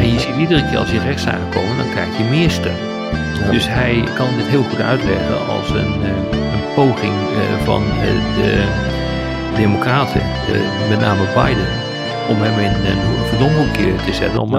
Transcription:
Already playing: C2 C3 E3 G3 C4 G4 D5
0.11 G3 C4 G4
0.28 E3 G3 C4 G4
0.42 G3 C4 G4
0.56 D2 C3 E3 G3 C4 G4 C5
0.88 F2 F3
0.92 F3 A3 C4 G4
1.06 A3 C4 G4
1.21 F3 A3 C4 G4
1.52 A4
1.84 F3 A3 C4 G4
2.14 F3 A3 C4 G4 E5
2.19 G4
2.47 F2 D5
2.65 A3 C4 G4
2.80 F3 A3 C4 G4
3.12 D#2 F3 A3 C4 G4 C5
3.45 F3 A3 C4 G4
3.60 A3 C4 G4
3.76 D2 D3 F#3 A3 D4 E4
3.93 A3 D4 E4
4.07 A4
4.39 D3 F#3 A3 D4 E4
4.70 F#3 A3 D4 E4 E5
5.01 D2 D3 F#3 A3 D4 E4 D5
5.18 A3 D4 E4
5.37 F#3 A3 D4 E4
5.69 D2 D3 F#3 A3 D4 E4
6.01 F#3 A3 D4 E4
6.17 A3 D4 E4
6.32 D2 D3 A3 D4 F#4 E5
6.46 A3 D4 F#4
6.64 D3 A3 D4 F#4
6.79 A3 D4 F#4
6.97 D3 A3 D4 F#4 D5
7.30 D3 A3 D4 F#4
7.47 A3 D4 F#4 C5
7.60 D2
7.66 F#5
7.77 A3 D4 F#4
7.91 A1 D3 A3 D4 F#4 D5
8.07 D4 F#4
8.11 A3 D4 F#4
8.25 D3 A3 D4 F#4
8.43 C5
8.55 C2 C3 G3 E4
8.59 E3 G3 C4 E4
8.73 G3 C4 E4
8.87 C3 E3 G3 C4 E4 E5
9.03 G3 C4 E4
9.20 E3 G3 C4 E4
9.34 G3 C4 E4
9.51 C3 E3 G3 C4 E4
9.56 G5
9.85 E3 G3 C4 E4 F#5
10.00 G3 C4 E4
10.15 C2 E5
10.31 G3 C4 E4
10.35 D5
10.47 G2 E3 G3 C4 E4
10.53 D5
10.64 G3 C4 E4
10.79 C3 E3 G3 C4 E4
11.00 C5
11.11 E3 G3 C4 E4
11.25 G3 C4 E4
11.40 A#1 A#2 D3 A#3 D4 F4
11.46 D5
11.58 A#3 D4 F4
11.72 D3 A#3 D4 F4
11.90 A#3 D4 F4
12.04 A#2 D3 A#3 D4 F4
12.11 F5
12.37 D3 A#3 D4 F4
12.45 D5
12.53 A#3 D4 F4
12.70 A#1
12.76 D5
12.85 A#3 D4 F4
12.92 D5
13.01 A#1 D3 A#3 D4 F4
13.17 A#3 D4 F4
13.31 A#2 D3 A#3 D4 F4
13.41 C#5
13.65 A1 A2 E3 A3 C#4 E4
13.81 A3 C#4 E4
13.97 A2 E3 A3 C#4 E4 E5
14.13 A3 C#4 E4
14.27 E3 A3 C#4 E4

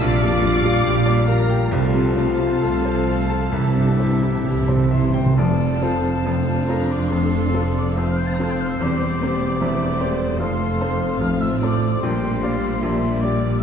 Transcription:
0.00 A#1 A#2 F3 G3 F4 G4 D5 F5 D6
0.21 F2 G3 G4
0.43 F3 D4 F4
0.64 G3 F4 G4
0.84 A#1 A#2 F3 F4 G4
1.06 G3 G4 D5
1.27 F3 F4 A#4 D5 F5 A#5
1.49 G3 G4 G5
1.71 C2 C3 A3 F4 A4 C5 F5 A5
1.94 C3 F3 A4
2.16 A3 C4 F4
2.39 F3 F4 A4
2.61 C2 C3 F3 A3 F4 A4
2.85 F3 A4 C5
3.08 A3 F4 F5
3.30 F3 A4 A5
3.52 C2 C3 E3 G3 E4 G4 E5
3.71 C3
3.76 G2 G3 G4
3.87 C3
3.96 C3 C4
4.00 C3 E3 E4
4.11 C3
4.20 C3 G3 E4 G4
4.28 C3
4.36 C3
4.44 C2 C3 E3 E4 G4
4.53 C3
4.61 C3
4.68 C3 G3 G4 C5
4.77 C3
4.84 C3
4.91 C3 E3 E4 C5 E5 C6
5.01 C3
5.10 C3 G5
5.16 C3 G3 G4
5.26 C3
5.37 F1 F2 F3 C4 F4 A4 C5 D5 A5
5.82 C4 F4 A4 C5
6.25 F1 F2 D4 F4 F5
6.68 C4 F4 A4 A#4 A#5
6.89 D5 D6
7.10 F1 F2 A4 C5 F5 C6
7.54 C4 F4 A4
7.78 D5 D6
7.93 F1 F2 C4 C5 E5 E6
8.05 F5 F6
8.16 G5 G6
8.24 A5 A6
8.32 A#5
8.39 C4 F4 A4 A5 A6
8.50 G5 G6
8.59 F5 F6
8.68 E5 E6
8.80 E1 E2 G3 C4 C5 D5 D6
9.21 A#3 C4 G4 C5
9.60 E1 E2 A3 C5 E5
9.99 C4 G4 C5 D5
10.39 F1 F2 A3 C4 A4 C5 F5 C6
10.81 C4 A4 C5
11.19 F1 A1 F2 A2 F4 F5 F6
11.41 E5 E6
11.60 C4 A4 C5 D5 D6
12.01 A#1 A#2 G3 D4 G4 C5 D5 G5 C6
12.43 G3 G4 D5 F5
12.82 A#1 A#2 G3 E5
13.21 G3 G4 D5 D6

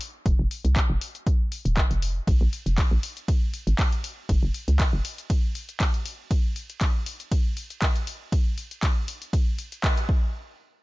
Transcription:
0.01 open hi-hat
0.26 F1, kick, closed hi-hat
0.39 F1
0.51 open hi-hat
0.65 C2, closed hi-hat
0.76 kick, clap, closed hi-hat
0.90 F1
1.01 open hi-hat
1.15 closed hi-hat
1.27 kick, closed hi-hat
1.52 open hi-hat
1.65 D#1, closed hi-hat
1.77 G#1, kick, clap, closed hi-hat
1.91 F1, closed hi-hat
2.02 open hi-hat
2.27 A#1, kick, closed hi-hat, ride
2.41 A#1
2.53 open hi-hat
2.66 F1, closed hi-hat
2.78 kick, clap, closed hi-hat, ride
2.91 A#1
3.03 open hi-hat
3.17 closed hi-hat
3.28 kick, closed hi-hat, ride
3.54 open hi-hat
3.67 G#1, closed hi-hat
3.79 kick, clap, closed hi-hat, ride
3.92 closed hi-hat
4.04 open hi-hat
4.29 F#1, kick, closed hi-hat, ride
4.43 F#1
4.54 open hi-hat
4.68 C#2, closed hi-hat
4.80 kick, clap, closed hi-hat, ride
4.93 F#1
5.05 open hi-hat
5.18 closed hi-hat
5.30 kick, closed hi-hat, ride
5.55 open hi-hat
5.69 closed hi-hat
5.80 kick, clap, closed hi-hat, ride
5.94 closed hi-hat
6.06 open hi-hat
6.31 kick, closed hi-hat, ride
6.56 open hi-hat
6.70 closed hi-hat
6.81 kick, clap, closed hi-hat, ride
7.06 open hi-hat
7.20 closed hi-hat
7.32 kick, closed hi-hat, ride
7.57 open hi-hat
7.70 closed hi-hat
7.82 kick, clap, closed hi-hat, ride
7.96 closed hi-hat
8.07 open hi-hat
8.32 kick, closed hi-hat, ride
8.58 open hi-hat
8.71 closed hi-hat
8.83 kick, clap, closed hi-hat, ride
9.08 open hi-hat
9.22 closed hi-hat
9.33 kick, closed hi-hat, ride
9.59 open hi-hat
9.72 closed hi-hat
9.84 kick, clap, closed hi-hat, ride
9.97 closed hi-hat
10.09 kick

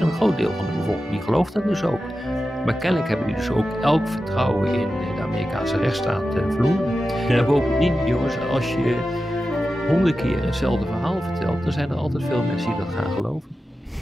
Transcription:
Already playing: E2 E3 A3 C4 E4 E5
0.17 D2 D3 G3 B3 D4 G4 D5
0.41 F#2 F#3
0.62 E2 E3 B3 G4
0.86 D2 D3 F#3 A3 D4 A4
1.10 E2 E3
1.32 C2 C3 A3 F#4
1.54 G1 G2 G3 G4 D5
1.98 B1 B2 B3
2.21 C2 C3 C4
2.66 C2 C3 C4
2.88 E2 E3 E4 E5
3.10 D2 D3 D4
3.20 C2 C3 C4
3.32 B1 B2 B3
3.53 A1 A2 A3 A4 D5
3.77 C5
4.00 D5
4.21 G1 G3 G4 B4
4.65 B3 G4 B4 D5
4.87 A1 F#3 C4 F#4 A4 C5
5.32 C4 F#4 C5
5.52 G1 G3 E4 G4 B4 D5
5.76 D4
5.87 C4
5.97 B3 G4 D5 G5
6.19 D2 A3 D5
6.63 B3 G4 D5 G5
6.85 A#1 G3 A#3 G4 D5 F5 G5
7.30 D4
7.50 C2 G3 E4 C5 E5
7.95 E4
8.17 A#1 E3 C4 G4 C5 D5
8.62 E4
8.83 A1 F3 F4 A4 C5 F5
9.28 F4
9.50 A#1 G3 D4 G4 A#4 D5 G5
9.95 A#3
10.16 C2 E3 A3 A#4 C5 E5
10.40 F3
10.62 G3
10.84 F2 F3 A4 F5
10.93 F2
11.01 F2
11.08 F2
11.15 F2
11.24 F2
11.32 F2
11.40 F2
11.48 F2
11.55 F2
11.63 F2
11.71 F2
11.78 F2
11.86 F2
11.93 F2
12.00 F2
12.09 F2
12.20 F1 F2 D4 A4 C5 F5
12.65 F3 C4 C5 A5
12.87 G1 G2 C4 A#4 E5

